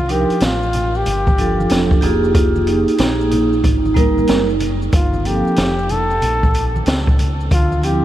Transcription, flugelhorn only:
0.00 0.12 F4 loud
0.11 0.44 G4 loud
0.43 0.98 F4 loud
0.96 2.04 G4 loud
4.95 5.28 F4 medium
5.26 5.92 G4 loud
5.91 6.87 A4 loud
7.53 7.86 F4 medium
7.85 8.04 G4 medium

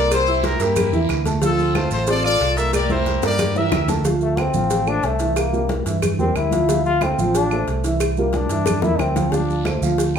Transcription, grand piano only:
0.00 0.22 A#3 medium
0.00 0.22 A#4 medium
0.00 0.22 A#5 medium
0.27 0.54 E4 medium
0.27 0.55 E5 medium
0.27 0.55 E6 medium
0.60 0.87 A#3 medium
0.60 0.87 A#4 medium
0.60 0.87 A#5 medium
0.92 1.20 E3 medium
0.92 1.20 E4 medium
0.92 1.20 E5 loud
1.25 1.39 A3 medium
1.25 1.39 A4 medium
1.25 1.40 A5 medium
1.42 1.69 F3 medium
1.42 1.69 F4 medium
1.42 1.69 F5 medium
1.75 2.02 A3 medium
1.75 2.02 A4 medium
1.75 2.02 A5 medium
2.07 2.21 C4 medium
2.07 2.21 C5 medium
2.07 2.21 C6 medium
2.23 2.51 F4 medium
2.23 2.51 F5 medium
2.23 2.51 F6 medium
2.56 2.84 A#3 medium
2.56 2.84 A#4 medium
2.56 2.84 A#5 medium
2.90 3.17 E4 medium
2.90 3.17 E5 medium
2.90 3.17 E6 medium
3.22 3.50 A#3 medium
3.22 3.50 A#4 medium
3.22 3.50 A#5 medium
3.55 3.83 E3 medium
3.55 3.83 E4 medium
3.55 3.83 E5 medium
3.88 4.02 A3 medium
3.88 4.02 A4 medium
3.88 4.02 A5 medium
4.05 4.32 F3 medium
4.05 4.32 F4 medium
4.05 4.32 F5 medium
4.37 4.51 A3 medium
4.37 4.51 A4 medium
4.37 4.52 C5 medium
4.54 4.81 F3 medium
4.54 4.82 F4 medium
4.54 4.82 F5 medium
4.87 5.14 A3 medium
4.87 5.14 A4 medium
4.87 5.14 C5 medium
5.20 5.47 E3 medium
5.20 5.47 E4 medium
5.20 5.48 E5 medium
5.53 5.80 G3 medium
5.53 5.80 G4 medium
5.53 5.80 A#4 medium
5.86 6.13 E3 loud
5.86 6.13 E4 loud
5.86 6.13 E5 medium
6.19 6.46 G3 medium
6.19 6.46 G4 medium
6.19 6.47 A#4 medium
6.52 6.66 F3 medium
6.52 6.66 F4 medium
6.52 6.66 F5 medium
6.69 6.96 F3 medium
6.69 6.96 F4 medium
6.69 6.96 F5 medium
7.02 7.16 A3 medium
7.02 7.16 A4 medium
7.02 7.16 C5 medium
7.18 7.45 F3 loud
7.18 7.46 F4 loud
7.18 7.46 F5 medium
7.52 7.79 A3 medium
7.52 7.79 A4 medium
7.52 7.79 C5 medium
7.84 8.11 E3 loud
7.84 8.12 E4 medium
7.84 8.12 E5 medium
8.18 8.45 G3 medium
8.18 8.45 G4 medium
8.18 8.45 A#4 medium
8.50 8.77 E3 medium
8.50 8.78 E4 loud
8.50 8.78 E5 loud
8.83 9.10 G3 medium
8.83 9.10 G4 medium
8.83 9.11 A#4 medium
9.16 9.30 F3 medium
9.16 9.30 F4 medium
9.16 9.30 F5 medium
9.33 9.60 F3 medium
9.33 9.60 F4 medium
9.33 9.60 F5 medium
9.66 9.79 A3 medium
9.66 9.79 A4 medium
9.66 9.79 C5 medium
9.83 10.09 F3 medium
9.83 10.10 F4 medium
9.83 10.10 F5 medium

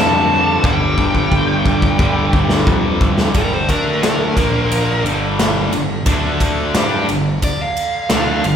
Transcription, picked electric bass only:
0.00 0.57 F2 medium
0.64 0.94 G1 medium
0.98 1.28 G1 medium
1.32 1.62 G1 loud
1.65 1.96 G1 medium
1.99 2.30 G1 medium
2.33 2.64 G1 medium
2.66 3.28 F2 medium
3.35 3.66 G1 medium
3.69 4.33 D2 medium
4.36 5.01 A#1 medium
5.04 5.68 G1 medium
5.73 6.04 G1 medium
6.06 6.70 D2 medium
6.75 7.06 G2 loud
7.09 7.40 G1 medium
8.11 8.42 D2 medium
8.44 8.55 G1 medium

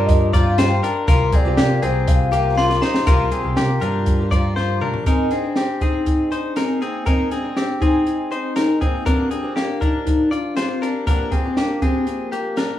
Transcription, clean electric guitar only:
0.00 0.31 D4 medium
0.00 0.30 A#4 medium
0.33 0.58 F4 medium
0.33 0.58 D5 medium
0.58 0.84 F4 medium
0.58 0.83 C5 medium
0.83 1.08 D4 medium
0.83 1.07 A#4 medium
1.08 1.33 F4 medium
1.08 1.33 A#4 loud
1.33 1.58 C4 soft
1.33 1.57 G#4 medium
1.57 1.83 A#3 medium
1.57 1.82 G4 medium
1.82 2.30 C4 medium
1.82 2.29 G#4 medium
2.32 2.57 A#3 medium
2.32 2.57 G4 medium
2.58 2.83 A#3 medium
2.58 2.82 F4 medium
2.82 3.07 D#4 medium
2.82 3.07 C5 medium
3.07 3.31 F4 medium
3.07 3.32 A#4 loud
3.32 3.57 C4 soft
3.32 3.56 G#4 medium
3.57 3.82 A#3 medium
3.57 3.82 G4 medium
3.81 4.29 D4 medium
3.81 4.28 A#4 medium
4.31 4.56 F4 soft
4.31 4.56 D5 medium
4.56 4.82 F4 medium
4.56 4.81 C5 medium
4.81 5.07 D4 medium
4.81 5.06 A#4 medium
5.07 5.32 D#4 medium
5.07 5.32 A#4 medium
5.31 5.56 C4 soft
5.31 5.56 G#4 medium
5.57 5.81 C4 medium
5.57 5.82 G4 medium
5.82 6.29 C4 soft
5.82 6.29 G#4 medium
6.32 6.56 D#4 soft
6.32 6.56 C5 medium
6.57 6.82 D#4 medium
6.57 6.81 A#4 medium
6.82 7.07 C4 medium
6.82 7.06 G#4 medium
7.06 7.32 D#4 medium
7.06 7.31 A#4 medium
7.32 7.56 C4 soft
7.32 7.57 G#4 medium
7.57 7.81 C4 medium
7.57 7.82 G4 medium
7.82 8.29 C4 medium
7.82 8.29 G#4 medium
8.32 8.56 D#4 soft
8.32 8.56 C5 medium
8.56 8.82 D#4 medium
8.56 8.81 A#4 medium
8.81 9.06 C4 medium
8.81 9.06 G#4 medium
9.06 9.31 D4 medium
9.06 9.30 A#4 medium
9.31 9.56 C4 soft
9.31 9.55 G#4 medium
9.56 9.82 A#3 medium
9.56 9.81 G4 medium
9.81 10.29 D4 medium
9.81 10.29 A#4 medium
10.31 10.56 F4 soft
10.31 10.56 D5 medium
10.57 10.82 F4 medium
10.57 10.82 C5 medium
10.82 11.07 D4 medium
10.82 11.06 A#4 medium
11.07 11.32 D4 medium
11.07 11.32 A#4 medium
11.31 11.57 C4 soft
11.31 11.57 G#4 medium
11.57 11.83 A#3 medium
11.57 11.82 G4 medium
11.82 12.30 C4 soft
11.82 12.29 G#4 medium
12.32 12.58 A#3 soft
12.32 12.57 G4 medium
12.57 12.79 D4 medium
12.57 12.79 A#4 medium

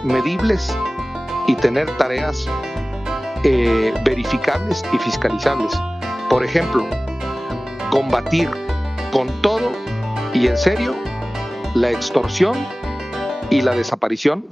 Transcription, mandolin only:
0.09 0.19 C4 medium
0.09 0.20 F4 medium
0.09 0.20 C5 medium
0.09 0.20 A5 medium
0.68 0.79 C4 medium
0.68 0.79 F4 medium
0.68 0.79 C5 medium
0.68 0.79 A5 loud
1.27 1.38 C4 medium
1.27 1.38 F4 medium
1.27 1.38 C5 medium
1.27 1.38 A5 loud
1.87 1.97 C4 medium
1.87 1.98 F4 loud
1.87 1.98 C5 loud
1.87 1.98 A5 medium
2.46 2.57 C4 medium
2.46 2.57 E4 medium
2.46 2.57 C5 medium
2.46 2.57 G5 loud
3.05 3.16 C4 medium
3.05 3.16 E4 medium
3.05 3.16 C5 medium
3.05 3.16 G5 loud
3.65 3.75 C4 medium
3.65 3.75 E4 medium
3.65 3.76 C5 medium
3.65 3.76 G5 medium
4.24 4.34 C4 medium
4.24 4.35 E4 medium
4.24 4.35 C5 medium
4.24 4.35 G5 medium
4.83 4.93 C4 medium
4.83 4.94 F4 medium
4.83 4.94 C5 medium
4.83 4.94 A5 medium
5.42 5.52 C4 medium
5.42 5.53 F4 loud
5.42 5.53 C5 medium
5.42 5.53 A5 loud
6.01 6.12 C4 medium
6.01 6.12 F4 medium
6.01 6.12 C5 medium
6.01 6.12 A5 loud
6.60 6.71 C4 loud
6.60 6.71 F4 medium
6.60 6.71 C5 medium
6.60 6.71 A5 loud
7.20 7.30 C4 medium
7.20 7.30 E4 medium
7.20 7.30 C5 loud
7.20 7.31 G5 medium
7.79 7.89 C4 medium
7.79 7.90 E4 medium
7.79 7.90 C5 loud
7.79 7.90 G5 loud
8.38 8.48 B3 medium
8.38 8.49 G4 loud
8.38 8.49 D5 medium
8.38 8.49 A5 medium
8.97 9.08 B3 medium
8.97 9.08 G4 loud
8.97 9.08 D5 loud
8.97 9.08 A5 loud
9.56 9.67 A3 medium
9.56 9.67 G4 medium
9.56 9.67 D5 medium
9.56 9.67 G5 medium
10.16 10.26 A3 medium
10.16 10.26 G4 medium
10.16 10.26 D5 loud
10.16 10.27 G5 loud
10.75 10.85 A3 medium
10.75 10.86 G4 medium
10.75 10.86 D5 medium
10.75 10.86 G5 loud
11.35 11.45 A3 medium
11.35 11.45 G4 medium
11.35 11.45 D5 medium
11.35 11.45 G5 medium
11.94 12.04 B3 medium
11.94 12.04 G4 medium
11.94 12.04 D5 medium
11.94 12.04 G5 medium
12.53 12.63 B3 medium
12.53 12.63 G4 medium
12.53 12.63 D5 medium
12.53 12.64 G5 loud
13.12 13.22 B3 medium
13.12 13.23 G4 medium
13.12 13.23 D5 loud
13.12 13.23 G5 medium
13.71 13.81 B3 medium
13.71 13.82 G4 medium
13.71 13.82 D5 medium
13.71 13.82 G5 loud

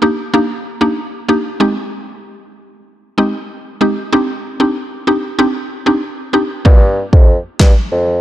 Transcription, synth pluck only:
0.02 0.20 A#3 medium
0.02 0.20 D4 medium
0.02 0.20 D#4 medium
0.02 0.20 G4 medium
0.34 0.52 A#3 medium
0.34 0.52 D4 medium
0.34 0.52 D#4 medium
0.34 0.52 G4 loud
0.81 0.99 A#3 medium
0.81 0.99 D4 medium
0.81 0.99 D#4 medium
0.81 0.99 G4 medium
1.28 1.47 A#3 medium
1.28 1.47 D4 medium
1.28 1.47 D#4 medium
1.28 1.47 G4 medium
1.60 2.18 G#3 medium
1.60 2.18 C4 medium
1.60 2.18 D#4 medium
1.60 2.19 G4 medium
3.18 3.36 G#3 medium
3.18 3.36 C4 medium
3.18 3.36 D#4 medium
3.18 3.36 G4 medium
3.81 3.99 G#3 medium
3.81 3.99 C4 medium
3.81 3.99 D#4 medium
3.81 3.99 G4 medium
4.13 4.31 C4 medium
4.13 4.31 D4 medium
4.13 4.31 D#4 medium
4.13 4.31 G4 loud
4.60 4.78 C4 medium
4.60 4.78 D4 medium
4.60 4.78 D#4 medium
4.60 4.78 G4 medium
5.07 5.25 C4 medium
5.07 5.26 D4 medium
5.07 5.26 D#4 medium
5.07 5.26 G4 medium
5.39 5.57 C4 medium
5.39 5.57 D4 medium
5.39 5.57 D#4 medium
5.39 5.57 G4 loud
5.86 6.04 C4 medium
5.86 6.05 D4 medium
5.86 6.05 D#4 medium
5.86 6.05 G4 medium
6.33 6.52 C4 medium
6.33 6.52 D4 medium
6.33 6.52 D#4 medium
6.33 6.52 G4 medium
6.65 7.23 A#3 medium
6.65 7.23 D4 medium
6.65 7.23 F4 medium
6.65 7.24 G4 loud

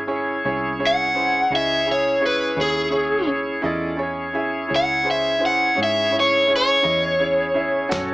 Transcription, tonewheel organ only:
0.00 3.62 E4 medium
0.00 3.62 G#4 medium
0.00 3.62 C#5 medium
3.66 4.01 F4 medium
3.66 4.01 A4 medium
3.66 4.01 D5 medium
4.02 7.90 E4 medium
4.02 7.89 G#4 medium
4.02 7.90 C#5 medium
7.94 8.13 C#4 medium
7.94 8.13 F#4 medium
7.94 8.13 A4 medium
7.94 8.13 C#5 medium

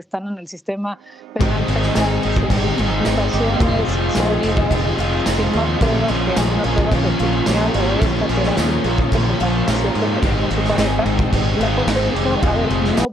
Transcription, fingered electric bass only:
1.41 1.61 G#1 medium
1.68 1.89 G#1 medium
1.97 2.17 G#1 medium
2.25 2.45 G#1 medium
2.50 2.70 G#1 medium
2.79 2.99 G#1 medium
3.06 3.26 G#1 medium
3.34 3.54 G1 medium
3.60 3.81 F1 loud
3.88 4.09 F1 medium
4.17 4.37 A#1 loud
4.44 4.64 F1 medium
4.71 4.91 F1 medium
4.99 5.19 F1 medium
5.27 5.47 F1 medium
5.55 5.75 D#2 medium
5.81 6.01 A#1 medium
6.10 6.30 A#1 medium
6.37 6.57 A#1 loud
6.65 6.85 A#1 loud
6.91 7.12 A#1 medium
7.20 7.40 A#1 loud
7.47 7.67 A#1 medium
7.75 7.95 G#1 medium
8.02 8.22 A#1 medium
8.29 8.50 A#1 medium
8.58 8.78 D#2 loud
8.84 9.05 A#1 medium
9.12 9.32 A#1 medium
9.40 9.60 A#1 medium
9.68 9.88 A#1 medium
9.95 10.15 G#2 medium
10.23 10.43 G#1 medium
10.51 10.71 G#1 medium
10.78 10.98 G#1 medium
11.05 11.25 G#1 loud
11.33 11.53 G#1 medium
11.59 11.80 G#1 loud
11.87 12.07 G#1 medium
12.14 12.35 F1 medium
12.43 12.63 F1 medium
12.71 12.91 F1 medium
12.98 13.05 A#1 medium

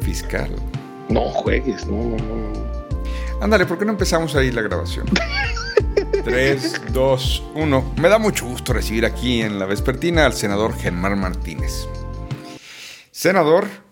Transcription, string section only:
0.02 2.52 D#3 medium
0.02 2.52 G3 medium
0.02 2.53 F4 medium
0.02 12.57 A5 medium
2.54 5.41 C3 medium
2.54 11.54 A#3 medium
2.54 5.41 D4 medium
5.44 8.66 F3 medium
5.44 8.66 G4 medium
8.69 11.55 C3 medium
8.69 11.55 D4 medium
11.58 12.57 D#3 medium
11.58 12.57 G3 medium
11.58 12.57 F4 medium

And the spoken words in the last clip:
fiscal. No juegues, no, no, no, no. Ándale, ¿por qué no empezamos ahí la grabación? 3, 2, 1. Me da mucho gusto recibir aquí en la vespertina al senador Germán Martínez. Senador,